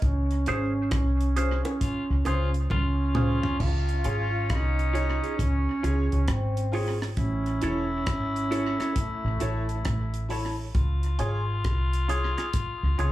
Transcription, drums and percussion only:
0.02 kick, closed hi-hat
0.31 closed hi-hat
0.46 closed hi-hat, high bongo
0.91 kick, cross-stick, closed hi-hat, high bongo
1.21 closed hi-hat
1.37 closed hi-hat
1.65 closed hi-hat, high bongo
1.81 kick, closed hi-hat
2.25 closed hi-hat, high bongo
2.54 closed hi-hat
2.70 kick, high tom, high bongo
3.15 mid tom, low bongo
3.43 floor tom
3.60 kick, crash
3.89 closed hi-hat
4.04 closed hi-hat
4.50 kick, cross-stick, closed hi-hat
4.79 closed hi-hat
4.95 closed hi-hat
5.24 closed hi-hat
5.39 kick, closed hi-hat
5.84 closed hi-hat
6.12 closed hi-hat
6.28 kick, cross-stick, closed hi-hat
6.57 closed hi-hat
6.73 open hi-hat
7.02 cross-stick
7.17 kick, closed hi-hat
7.46 closed hi-hat
7.62 closed hi-hat
8.07 kick, cross-stick, closed hi-hat
8.36 closed hi-hat
8.52 closed hi-hat
8.80 cross-stick, closed hi-hat
8.96 kick, closed hi-hat
9.40 closed hi-hat
9.69 closed hi-hat
9.85 kick, cross-stick, closed hi-hat
10.14 closed hi-hat
10.30 open hi-hat
10.75 kick, closed hi-hat
11.03 closed hi-hat
11.19 closed hi-hat
11.64 kick, cross-stick, closed hi-hat
11.93 closed hi-hat
12.09 closed hi-hat
12.38 cross-stick, closed hi-hat
12.53 kick, closed hi-hat
12.99 closed hi-hat

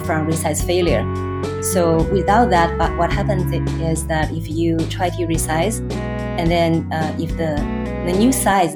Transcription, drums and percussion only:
0.04 closed hi-hat
0.31 snare, closed hi-hat
0.60 kick, closed hi-hat
0.87 kick, closed hi-hat
1.15 closed hi-hat
1.43 snare, closed hi-hat
1.71 closed hi-hat
1.99 kick, closed hi-hat
2.28 closed hi-hat
2.55 snare, closed hi-hat
2.83 kick, closed hi-hat
3.11 kick, closed hi-hat
3.39 closed hi-hat
3.67 snare, closed hi-hat
3.95 closed hi-hat
4.23 kick, closed hi-hat
4.51 closed hi-hat
4.79 snare, closed hi-hat
5.07 closed hi-hat
5.34 kick, closed hi-hat
5.62 closed hi-hat
5.90 snare, closed hi-hat
6.18 closed hi-hat
6.46 kick, closed hi-hat
6.73 closed hi-hat
7.01 snare, closed hi-hat
7.29 kick, closed hi-hat
7.57 kick, closed hi-hat
7.85 closed hi-hat
8.13 snare, closed hi-hat
8.41 closed hi-hat

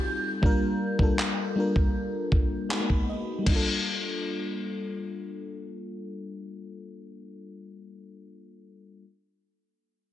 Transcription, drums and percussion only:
0.43 kick
0.99 kick
1.19 clap
1.76 kick
2.32 kick
2.71 clap
2.90 kick
3.46 kick, crash

